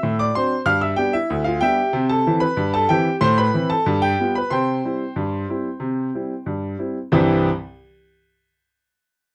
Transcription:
0.00 0.29 A2 medium
0.00 0.15 E5 medium
0.00 0.15 E6 loud
0.19 0.33 D5 medium
0.19 0.33 D6 loud
0.35 0.53 F#3 medium
0.35 0.53 C4 medium
0.35 0.53 D4 medium
0.35 0.64 C5 medium
0.35 0.60 C6 loud
0.66 0.92 G2 medium
0.66 0.80 F5 loud
0.66 0.81 F6 loud
0.81 0.96 E5 medium
0.81 0.97 E6 medium
0.96 1.14 G3 medium
0.96 1.15 B3 medium
0.96 1.15 D4 medium
0.96 1.12 G4 medium
0.96 1.12 G5 loud
1.13 1.43 E4 medium
1.13 1.43 E5 loud
1.30 1.56 D2 medium
1.44 1.60 F4 medium
1.44 1.60 F5 loud
1.61 1.78 G3 medium
1.61 1.79 B3 medium
1.61 1.79 D4 medium
1.61 2.06 G4 medium
1.61 2.06 E5 loud
1.61 2.06 G5 loud
1.93 2.20 C3 loud
2.09 2.39 A4 medium
2.09 2.35 A5 loud
2.27 2.44 E3 medium
2.27 2.44 C4 medium
2.27 2.44 E4 medium
2.40 2.71 B4 medium
2.40 2.71 B5 loud
2.57 2.84 G2 medium
2.74 2.88 A4 medium
2.74 2.89 A5 loud
2.89 3.07 E3 medium
2.89 3.07 C4 medium
2.89 3.07 E4 medium
2.89 3.19 G4 medium
2.89 3.14 G5 loud
3.21 3.48 A2 loud
3.21 3.36 C5 loud
3.21 3.37 C6 loud
3.38 3.68 B4 medium
3.38 3.68 B5 loud
3.54 3.71 E3 medium
3.54 3.72 C4 medium
3.54 3.72 E4 medium
3.70 4.00 A4 medium
3.70 3.95 A5 loud
3.86 4.13 G2 loud
4.02 4.33 G4 medium
4.02 4.32 G5 loud
4.20 4.37 G3 medium
4.20 4.37 B3 medium
4.20 4.38 F4 medium
4.35 4.51 B4 medium
4.35 4.51 B5 loud
4.50 4.78 C3 medium
4.50 6.43 C5 medium
4.50 6.43 G5 medium
4.50 6.42 C6 loud
4.85 5.02 G3 soft
4.85 5.03 C4 medium
4.85 5.03 E4 medium
5.16 5.44 G2 medium
5.49 5.67 G3 soft
5.49 5.67 C4 soft
5.49 5.68 E4 medium
5.80 6.08 C3 medium
6.15 6.32 G3 medium
6.15 6.32 C4 soft
6.15 6.33 E4 soft
6.46 6.74 G2 medium
6.79 6.96 G3 medium
6.79 6.97 C4 soft
6.79 6.97 E4 soft
7.12 7.48 C2 loud
7.12 7.48 G2 loud
7.12 7.48 E3 loud
7.12 7.47 G3 loud
7.12 7.48 C4 loud
7.12 7.48 E4 loud

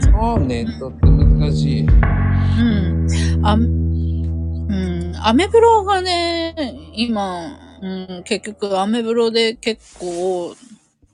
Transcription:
0.00 0.94 D#2 medium
0.00 kick loud
0.00 cabasa soft
0.36 mid tom medium
0.36 cabasa medium
0.55 cabasa soft
0.70 cabasa soft
0.89 cabasa soft
1.03 2.02 D#2 medium
1.03 kick loud
1.03 mid tom medium
1.03 cabasa medium
1.22 kick medium
1.22 cabasa soft
1.37 cabasa soft
1.55 cabasa soft
1.70 cabasa medium
1.88 kick loud
1.88 cabasa soft
2.03 2.61 F#1 medium
2.03 finger snap medium
2.03 cabasa soft
2.22 cabasa soft
2.37 cabasa medium
2.55 cabasa soft
2.69 8.96 E2 medium

